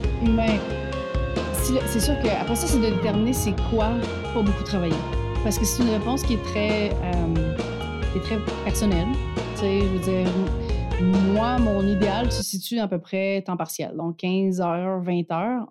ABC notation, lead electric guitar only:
X:1
M:4/4
L:1/8
Q:1/4=135
K:Bbm
V:1 name="Lead electric guitar"
z2 c2 c3 A | d2 B4 z2 | z c B2 A2 F2 | F6 z2 |
z c B2 A2 G2 | G6 z2 | z B2 d d3 c |]